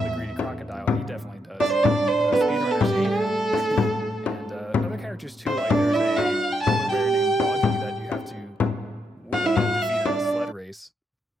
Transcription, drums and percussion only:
0.39 frame drum
0.88 frame drum
1.60 frame drum
1.85 frame drum
2.33 frame drum
2.81 frame drum
3.53 frame drum
3.78 frame drum
4.26 frame drum
4.74 frame drum
5.47 frame drum
5.70 frame drum
6.18 frame drum
6.67 frame drum
7.40 frame drum
7.63 frame drum
8.12 frame drum
8.60 frame drum
9.33 frame drum
9.57 frame drum
10.06 frame drum

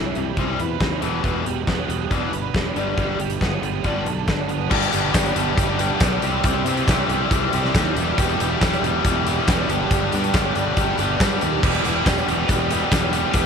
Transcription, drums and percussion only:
0.15 closed hi-hat
0.37 kick, closed hi-hat
0.60 closed hi-hat
0.80 kick, snare, closed hi-hat
1.02 closed hi-hat
1.24 kick, closed hi-hat
1.46 closed hi-hat
1.67 kick, snare, closed hi-hat
1.90 closed hi-hat
2.11 kick, closed hi-hat
2.33 closed hi-hat
2.54 kick, snare, closed hi-hat
2.76 closed hi-hat
2.98 kick, closed hi-hat
3.20 closed hi-hat
3.30 closed hi-hat
3.41 kick, snare, closed hi-hat
3.63 closed hi-hat
3.84 kick, closed hi-hat
4.06 closed hi-hat
4.28 kick, snare, closed hi-hat
4.49 closed hi-hat
4.71 kick, crash
4.82 closed hi-hat
4.92 closed hi-hat, tambourine
5.14 kick, snare, closed hi-hat, tambourine
5.26 closed hi-hat
5.36 closed hi-hat
5.58 kick, closed hi-hat, tambourine
5.79 closed hi-hat, tambourine
6.00 kick, snare, closed hi-hat, tambourine
6.22 closed hi-hat, tambourine
6.44 kick, closed hi-hat
6.66 closed hi-hat, tambourine
6.77 closed hi-hat
6.88 kick, snare, closed hi-hat, tambourine
7.09 closed hi-hat, tambourine
7.31 kick, closed hi-hat, tambourine
7.53 closed hi-hat
7.65 snare
7.75 kick, snare, closed hi-hat, tambourine
7.97 closed hi-hat, tambourine
8.18 kick, closed hi-hat
8.40 closed hi-hat, tambourine
8.61 kick, snare, closed hi-hat, tambourine
8.73 closed hi-hat
8.84 closed hi-hat, tambourine
9.05 kick, closed hi-hat, tambourine
9.27 closed hi-hat, tambourine
9.48 kick, snare, closed hi-hat, tambourine
9.69 closed hi-hat, tambourine
9.91 kick, closed hi-hat, tambourine
10.12 closed hi-hat, tambourine
10.24 closed hi-hat
10.34 kick, snare, closed hi-hat, tambourine
10.55 closed hi-hat, tambourine
10.77 kick, closed hi-hat, tambourine
10.98 closed hi-hat, tambourine
11.20 kick, snare, closed hi-hat, tambourine
11.41 closed hi-hat, tambourine
11.63 kick, crash
11.75 closed hi-hat
11.84 closed hi-hat, tambourine
12.06 kick, snare, closed hi-hat, tambourine
12.18 closed hi-hat
12.28 closed hi-hat, tambourine
12.48 kick, closed hi-hat, tambourine
12.70 closed hi-hat, tambourine
12.92 kick, snare, closed hi-hat, tambourine
13.13 closed hi-hat, tambourine
13.34 kick, closed hi-hat

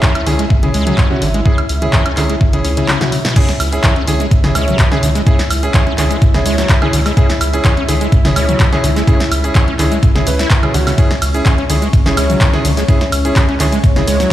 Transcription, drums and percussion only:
0.03 kick, clap
0.15 closed hi-hat, high woodblock
0.27 open hi-hat
0.39 closed hi-hat
0.50 kick
0.63 closed hi-hat, mid tom
0.74 open hi-hat
0.87 closed hi-hat, mid tom
0.98 kick, clap
1.10 mid tom
1.22 open hi-hat
1.34 closed hi-hat
1.46 kick
1.58 closed hi-hat, high woodblock
1.69 open hi-hat
1.82 closed hi-hat, mid tom
1.93 kick, clap
2.06 closed hi-hat, high woodblock
2.17 clap, open hi-hat
2.30 closed hi-hat
2.41 kick
2.53 closed hi-hat
2.65 open hi-hat
2.77 closed hi-hat
2.88 snare, clap
3.01 snare, closed hi-hat, mid tom
3.12 open hi-hat
3.25 snare, open hi-hat
3.36 kick, closed hi-hat, crash, shaker
3.49 snare, closed hi-hat
3.60 open hi-hat, high woodblock, shaker
3.72 closed hi-hat, shaker
3.84 kick, clap, closed hi-hat, shaker
3.96 closed hi-hat
4.07 open hi-hat, shaker
4.20 closed hi-hat, shaker
4.31 kick, closed hi-hat, shaker
4.44 snare, closed hi-hat, mid tom
4.55 open hi-hat, high woodblock, shaker
4.68 closed hi-hat, mid tom, shaker
4.79 kick, clap, closed hi-hat, shaker
4.92 snare, closed hi-hat, mid tom
5.03 open hi-hat, shaker
5.15 snare, closed hi-hat, shaker
5.27 kick, closed hi-hat, shaker
5.39 snare, closed hi-hat
5.50 open hi-hat, high woodblock, shaker
5.63 closed hi-hat, shaker
5.74 kick, clap, closed hi-hat, shaker
5.87 closed hi-hat
5.98 clap, open hi-hat, shaker
6.11 closed hi-hat, shaker
6.22 kick, closed hi-hat, shaker
6.34 snare, closed hi-hat
6.46 open hi-hat, shaker
6.58 snare, closed hi-hat, shaker
6.69 kick, clap, closed hi-hat, shaker
6.82 closed hi-hat, mid tom, high woodblock
6.93 open hi-hat, shaker
7.06 snare, open hi-hat, high woodblock, shaker
7.17 kick, closed hi-hat, shaker
7.30 snare, closed hi-hat
7.41 open hi-hat, high woodblock, shaker
7.53 closed hi-hat, shaker
7.65 kick, clap, closed hi-hat, shaker
7.77 closed hi-hat
7.89 open hi-hat, shaker
8.01 closed hi-hat, shaker
8.12 kick, closed hi-hat, shaker
8.25 snare, closed hi-hat, mid tom
8.36 open hi-hat, high woodblock, shaker
8.49 closed hi-hat, mid tom, shaker
8.60 kick, clap, closed hi-hat, shaker
8.73 snare, closed hi-hat, mid tom
8.84 open hi-hat, shaker
8.96 snare, closed hi-hat, shaker
9.08 kick, closed hi-hat, shaker
9.20 snare, closed hi-hat
9.32 open hi-hat, high woodblock, shaker
9.44 closed hi-hat, shaker
9.55 kick, clap, closed hi-hat, shaker
9.68 closed hi-hat
9.79 clap, open hi-hat, shaker
9.92 closed hi-hat, shaker
10.03 kick, closed hi-hat, shaker
10.16 snare, closed hi-hat
10.27 open hi-hat, shaker
10.39 snare, closed hi-hat, shaker
10.50 kick, clap, closed hi-hat, shaker
10.63 closed hi-hat, mid tom, high woodblock
10.74 open hi-hat, shaker
10.87 snare, open hi-hat, high woodblock, shaker
10.98 kick, closed hi-hat, ride, shaker
11.11 snare, closed hi-hat
11.22 open hi-hat, ride, high woodblock, shaker
11.34 closed hi-hat, shaker
11.46 kick, clap, closed hi-hat, ride, shaker
11.58 closed hi-hat
11.70 open hi-hat, ride, shaker
11.82 closed hi-hat, shaker
11.93 kick, closed hi-hat, ride, shaker
12.06 snare, closed hi-hat, mid tom
12.17 open hi-hat, ride, high woodblock, shaker
12.30 closed hi-hat, mid tom, shaker
12.41 kick, clap, closed hi-hat, ride, shaker
12.54 snare, closed hi-hat, mid tom
12.65 open hi-hat, ride, shaker
12.77 snare, closed hi-hat, shaker
12.88 kick, closed hi-hat, ride, shaker
13.01 snare, closed hi-hat
13.12 open hi-hat, ride, high woodblock, shaker
13.25 closed hi-hat, shaker
13.36 kick, clap, closed hi-hat, ride, shaker
13.49 closed hi-hat
13.60 clap, open hi-hat, ride, shaker
13.72 closed hi-hat, shaker
13.84 kick, closed hi-hat, ride, shaker
13.96 snare, closed hi-hat
14.08 open hi-hat, ride, shaker
14.20 snare, closed hi-hat, shaker

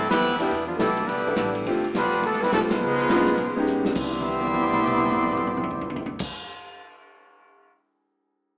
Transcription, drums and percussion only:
0.11 snare, ride
0.22 hi-hat pedal
0.39 ride
0.51 kick, ride
0.79 kick, snare, hi-hat pedal, ride
0.97 ride
1.09 kick, ride
1.36 kick, snare, hi-hat pedal, ride
1.55 ride
1.66 kick, ride
1.84 ride
1.95 kick, snare, hi-hat pedal, ride
2.13 ride
2.23 kick, ride
2.33 snare
2.43 snare
2.52 kick, snare, hi-hat pedal, ride
2.70 snare, ride
2.99 ride
3.09 kick, snare, hi-hat pedal, ride
3.26 snare, ride
3.38 kick, ride
3.67 hi-hat pedal
3.85 snare
3.95 kick, crash
4.13 high tom
4.20 high tom
4.28 high tom
4.40 high tom
4.47 high tom
4.54 high tom
4.64 mid tom
4.73 mid tom
4.79 mid tom
4.87 mid tom
4.98 mid tom
5.05 mid tom
5.12 mid tom
5.23 mid tom
5.31 mid tom
5.37 mid tom
5.47 mid tom
5.57 mid tom
5.64 floor tom
5.71 floor tom
5.81 floor tom
5.90 floor tom
5.96 floor tom
6.06 floor tom
6.19 kick, crash

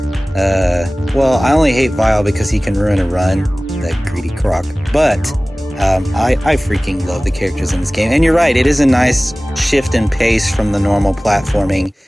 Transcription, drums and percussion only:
0.03 closed hi-hat
0.14 kick, clap, closed hi-hat
0.27 closed hi-hat, mid tom
0.38 open hi-hat
0.62 kick, closed hi-hat
0.74 closed hi-hat
0.86 open hi-hat
0.98 mid tom
1.09 kick, clap, closed hi-hat
1.21 closed hi-hat
1.33 mid tom, open hi-hat
1.56 kick, closed hi-hat
1.69 closed hi-hat
1.80 open hi-hat
1.92 closed hi-hat
2.03 kick, clap, closed hi-hat
2.16 closed hi-hat
2.27 mid tom, open hi-hat
2.51 kick, closed hi-hat
2.63 clap, closed hi-hat
2.75 kick, open hi-hat
2.87 closed hi-hat, mid tom
2.98 kick, clap, closed hi-hat
3.10 closed hi-hat
3.22 mid tom, open hi-hat
3.34 closed hi-hat
3.45 kick, closed hi-hat
3.57 closed hi-hat
3.69 open hi-hat
3.81 closed hi-hat
3.92 kick, clap, closed hi-hat
4.05 closed hi-hat, mid tom
4.16 open hi-hat
4.28 closed hi-hat
4.40 kick, closed hi-hat
4.52 closed hi-hat
4.63 open hi-hat
4.76 mid tom
4.87 kick, clap, closed hi-hat
4.99 closed hi-hat
5.11 mid tom, open hi-hat
5.34 kick, closed hi-hat
5.46 closed hi-hat
5.58 open hi-hat
5.70 closed hi-hat
5.81 kick, clap, closed hi-hat
5.94 closed hi-hat
6.05 mid tom, open hi-hat
6.29 kick, closed hi-hat
6.41 clap, closed hi-hat
6.52 kick, open hi-hat
6.65 mid tom
6.76 kick, clap, closed hi-hat
6.88 closed hi-hat
7.00 mid tom, open hi-hat
7.23 kick, closed hi-hat
7.36 closed hi-hat
7.47 open hi-hat
7.59 closed hi-hat
7.70 kick, clap, closed hi-hat
7.83 closed hi-hat, mid tom
7.94 open hi-hat
8.18 kick, closed hi-hat
8.30 closed hi-hat
8.41 open hi-hat
8.54 mid tom
8.65 kick, clap, closed hi-hat
8.77 closed hi-hat
8.89 mid tom, open hi-hat
9.12 kick, closed hi-hat
9.25 closed hi-hat
9.36 open hi-hat
9.48 closed hi-hat
9.59 kick, clap, closed hi-hat
9.72 closed hi-hat
9.83 mid tom, open hi-hat
10.07 kick, closed hi-hat
10.19 clap, closed hi-hat
10.30 kick, open hi-hat
10.43 mid tom
10.54 kick, clap, closed hi-hat
10.66 closed hi-hat
10.78 mid tom, open hi-hat
11.01 kick, closed hi-hat
11.13 closed hi-hat
11.25 open hi-hat
11.37 closed hi-hat
11.48 kick, clap, closed hi-hat
11.61 closed hi-hat, mid tom
11.72 open hi-hat

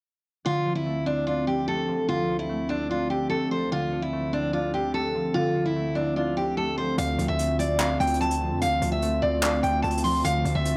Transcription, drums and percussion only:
6.98 closed hi-hat
7.19 closed hi-hat
7.39 closed hi-hat
7.59 closed hi-hat
7.80 clap, closed hi-hat
8.00 closed hi-hat
8.07 closed hi-hat
8.14 closed hi-hat
8.21 closed hi-hat
8.31 closed hi-hat
8.61 closed hi-hat
8.82 closed hi-hat
9.02 closed hi-hat
9.43 clap, closed hi-hat
9.63 closed hi-hat
9.84 closed hi-hat
9.91 closed hi-hat
9.97 closed hi-hat
10.04 open hi-hat
10.25 closed hi-hat
10.45 closed hi-hat
10.65 closed hi-hat

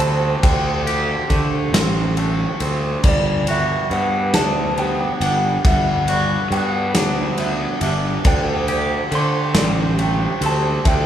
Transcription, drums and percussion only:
0.00 ride
0.43 kick, ride
0.87 ride
1.30 kick, ride
1.74 snare, ride
2.17 ride
2.60 ride
3.03 kick, crash
3.47 ride
3.91 ride
4.34 snare, ride
4.78 ride
5.21 ride
5.65 kick, ride
6.08 ride
6.52 ride
6.95 snare, ride
7.38 ride
7.81 ride
8.25 kick, ride
8.68 ride
9.12 ride
9.55 snare, ride
9.99 ride
10.42 ride
10.85 kick, ride

